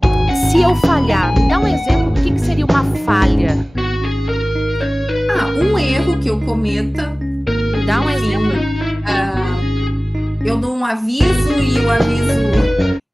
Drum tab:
HH |xxxxxxx|xxxxxxx|-------|-------|
SD |---o---|-o-o-o-|-------|-------|
BD |o----o-|oo---o-|-------|-------|

HH |-------|-------|xxxxxxx|
SD |-------|-------|---o--o|
BD |-------|-------|o----o-|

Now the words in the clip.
se eu falhar? Me dá um exemplo do que, que seria uma falha. Ah, um erro que eu cometa. Me dá um enfim, exemplo. Uh, eu dou um aviso e o aviso